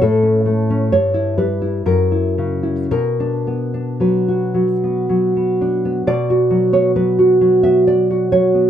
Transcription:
\new Staff \with { instrumentName = "Nylon-string guitar" } { \time 3/4 \key b \minor \tempo 4 = 64 << { a'4 cis''8 b'8 ais'4 | ais'4 b'4. r8 | d''8. cis''16 b'8. e''16 d''8 cis''8 | } \\ { a,16 cis'16 a16 cis'16 g,16 e'16 g16 e'16 fis,16 e'16 cis16 e'16 | b,16 d'16 b16 d'16 fis16 fis'16 fis16 b16 fis16 b16 d'16 b16 | b,16 fis'16 fis16 b16 fis16 fis'16 fis16 b8 fis'16 fis16 b16 | } >> }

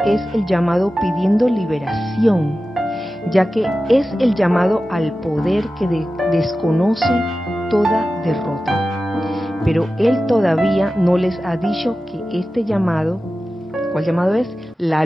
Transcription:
<<
  \new Staff \with { instrumentName = "Grand piano" } { \time 4/4 \key d \minor \tempo 4 = 68 f''4 a''4 g''4 f''4 | e''4 a'4. r8 d''4 | f''4 a''4 g''4. e''8 | e''4 f''2 cis''4 | }
  \new Staff \with { instrumentName = "Grand piano" } { \time 4/4 \key d \minor d,8 f8 d'8 a8 a,8 f8 d'8 a8 | cis,8 g8 e'8 a8 d,8 f8 f'8 a8 | f,8 f8 d'8 a8 g,8 <bes ees'>8 a,8 <a cis'>8 | d,8 f8 d'8 a8 a,8 f8 d'8 a8 | }
>>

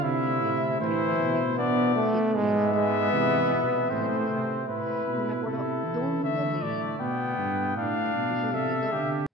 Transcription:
<<
  \new Staff \with { instrumentName = "Trumpet" } { \time 3/4 \key a \phrygian \tempo 4 = 78 e''4 c''4 d''8 r8 | e''2 c''4 | b'4 a'4 e''8 d''8 | g''4 f''4 e''4 | }
  \new Staff \with { instrumentName = "Trumpet" } { \time 3/4 \key a \phrygian e'4 e'4 d'8 r8 | b2 c'4 | e'4 e'4 a4 | b4 d'4 a'8 g'8 | }
  \new Staff \with { instrumentName = "Trombone" } { \clef bass \time 3/4 \key a \phrygian c4 e4 b8 a8 | gis8 gis8 e8 r8 a4 | r2. | r2. | }
  \new Staff \with { instrumentName = "Tuba" } { \clef bass \time 3/4 \key a \phrygian c8 a,8 a,8 b,4 r8 | gis,4 c8 b,8 a,8 c8 | a,8 b,8 c8 e8 d8 a,8 | b,8 g,8 a,8 b,8 c8 d8 | }
>>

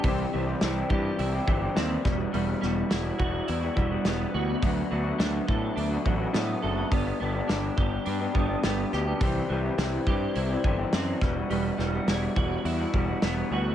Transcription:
<<
  \new Staff \with { instrumentName = "Overdriven electric guitar" } { \time 4/4 \key e \minor \tempo 4 = 105 e8 e8 e'8 g'8 e'8 e8 c'8 g8 | g8 g8 e'8 fis'8 e'8 g8 b8 fis'8 | fis8 fis8 d'8 a'8 d'8 fis8 b8 a'8 | b8 b8 d'8 g'8 d'8 b8 b8 g'8 |
e8 e8 e'8 g'8 e'8 e8 c'8 g8 | g8 g8 e'8 fis'8 e'8 g8 b8 fis'8 | }
  \new Staff \with { instrumentName = "Clean electric guitar" } { \time 4/4 \key e \minor <c e g c' g'>8 <e g c' g'>16 <g c' g'>16 <c e g c' g'>8 <e g c' g'>8. <g c' g'>16 <e g c' g'>16 <g c' g'>16 <c e g c' g'>8 <e, b, e g b fis'>16 <e g b fis'>16 | <e, b, e g b fis'>8 <e g b fis'>16 <e g b fis'>16 <e, b, e g b fis'>8 <e g b fis'>8. <e g b fis'>16 <e g b fis'>16 <e g b fis'>16 <e, b, e g b fis'>8 <e g b fis'>16 <e g b fis'>16 | <d a b fis'>8 <d a b fis'>16 <a b fis'>16 <d a b fis'>8 <d a b fis'>8. <a b fis'>16 <d a b fis'>16 <a b fis'>16 <d a b fis'>8 <d a b fis'>16 <a b fis'>16 | <g, d g b d' g'>8 <g b d' g'>16 <g b d' g'>16 <g, d g b d' g'>8 <g b d' g'>8. <g b d' g'>16 <g b d' g'>16 <g b d' g'>16 <g, d g b d' g'>8 <g b d' g'>16 <g b d' g'>16 |
<c e g c' g'>8 <e g c' g'>16 <g c' g'>16 <c e g c' g'>8 <e g c' g'>8. <g c' g'>16 <e g c' g'>16 <g c' g'>16 <c e g c' g'>8 <e g b fis'>16 <g b fis'>16 | <e g b fis'>8 <e g b fis'>16 <g b fis'>16 <e g b fis'>8 <e g b fis'>8. <g b fis'>16 <e g b fis'>16 <g b fis'>16 <e g b fis'>8 <e g b fis'>16 <g b fis'>16 | }
  \new Staff \with { instrumentName = "Picked electric bass" } { \clef bass \time 4/4 \key e \minor c,8 c,8 c,8 g,8 c,8 g,,8 ees,8 e,,8 | e,,8 e,,8 e,,8 e,,8 e,8 e,,8 e,,8 d,8 | d,8 d,8 d,8 a,8 d,8 a,,8 a,8 fis,,8 | g,,8 g,,8 g,,8 g,,8 g,8 g,,8 g,,8 d,8 |
c,8 c,8 c,8 g,8 c,8 g,,8 fis,8 e,,8 | e,,8 e,,8 e,,8 e,,8 e,8 e,,8 e,,8 d,8 | }
  \new DrumStaff \with { instrumentName = "Drums" } \drummode { \time 4/4 <hho bd>4 <hho sn>8 bd8 hho8 bd8 <hho sn>8 <bd sn>8 | hho8 sn8 <hho sn>8 bd8 hho8 bd8 <hho sn>4 | <hho bd>4 <hho sn>8 bd8 hho8 bd8 <hho sn>4 | <hho bd>4 <hho sn>8 bd8 hho8 bd8 <hho sn>8 sn8 |
<hho bd>4 <hho sn>8 bd8 hho8 bd8 <hho sn>8 <bd sn>8 | hho8 sn8 <hho sn>8 bd8 hho8 bd8 <hho sn>4 | }
>>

